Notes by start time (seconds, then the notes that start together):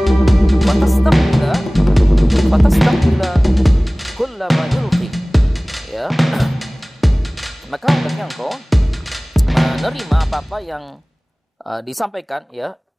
Already playing: G3 C4 G4 D5
0.06 C2, closed hi-hat, high bongo
0.28 kick, closed hi-hat, high bongo
0.49 closed hi-hat
0.61 C2, closed hi-hat, high bongo
0.63 closed hi-hat
0.67 closed hi-hat
0.70 closed hi-hat
0.82 high bongo
1.12 C2, snare, closed hi-hat, high bongo
1.33 closed hi-hat, high bongo, low conga
1.54 closed hi-hat, high conga
1.66 high bongo
1.75 G1, closed hi-hat, high conga
1.87 high bongo
1.96 kick, closed hi-hat
2.17 closed hi-hat, high bongo
2.30 C2, closed hi-hat
2.32 closed hi-hat
2.36 closed hi-hat, high bongo
2.39 closed hi-hat
2.60 kick
2.72 snare, high bongo
2.81 snare, closed hi-hat
2.93 high bongo
3.02 D#2, closed hi-hat, low conga
3.23 closed hi-hat, high bongo
3.36 kick
3.44 C2, closed hi-hat, high bongo
3.57 closed hi-hat
3.66 kick, closed hi-hat
3.87 closed hi-hat
3.99 closed hi-hat
4.01 closed hi-hat
4.05 closed hi-hat
4.08 closed hi-hat
4.50 snare, closed hi-hat
4.71 closed hi-hat, low conga
4.92 closed hi-hat, high conga
5.13 closed hi-hat, high conga
5.34 kick, closed hi-hat
5.56 closed hi-hat
5.68 closed hi-hat
5.70 closed hi-hat
5.74 closed hi-hat
5.77 closed hi-hat
6.10 snare
6.19 snare, closed hi-hat
6.40 closed hi-hat, low conga
6.61 closed hi-hat
6.83 closed hi-hat
7.03 kick, closed hi-hat
7.25 closed hi-hat
7.37 closed hi-hat
7.39 closed hi-hat
7.43 closed hi-hat
7.46 closed hi-hat
7.88 snare, closed hi-hat
8.09 closed hi-hat
8.30 closed hi-hat
8.51 closed hi-hat
8.72 kick, closed hi-hat
8.93 closed hi-hat
9.06 closed hi-hat
9.07 closed hi-hat
9.12 closed hi-hat
9.15 closed hi-hat
9.36 kick
9.48 snare
9.57 snare, closed hi-hat
9.78 closed hi-hat
9.99 closed hi-hat
10.12 kick
10.20 closed hi-hat
10.33 closed hi-hat